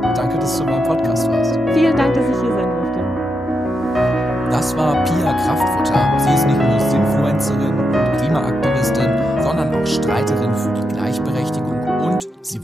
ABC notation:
X:1
M:3/4
L:1/16
Q:1/4=90
K:F#mix
V:1 name="Grand piano"
f4 e4 d2 c2 | B12 | [K:G#m] d6 f2 g2 a2 | g2 f2 e6 z2 |
d4 c2 e2 d2 A2 | G8 z2 [Ff]2 |]
V:2 name="Grand piano"
A,,, [CE] F, [CE]2 [CE] A,, [CE]2 [CE] F, [CE] | B,,, [B,D] F, [B,D]2 [B,D] F,, [B,D]2 [B,D] F, [B,D] | [K:G#m] B,,, [B,D] F, [B,D]2 [B,D] F,, [B,D]2 [B,D] F, [B,D] | C,, [G,C] E, [G,C]2 [G,C] G,, [G,C]2 [G,C] E, [G,C] |
B,,, [B,D] G, [B,D] C,, [A,E] A, [A,E] D,, [A,D] =G, [A,D] | G,, [B,D] G, [B,D]2 [B,D] D, [B,D]2 [B,D] G, [B,D] |]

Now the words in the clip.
Danke, dass du beim Podcast warst. Vielen Dank, dass ich hier sein durfte. Das war Pia Kraftfutter. Sie ist nicht nur Sinfluencerin und Klimaaktivistin, sondern auch Streiterin für die Gleichberechtigung und sie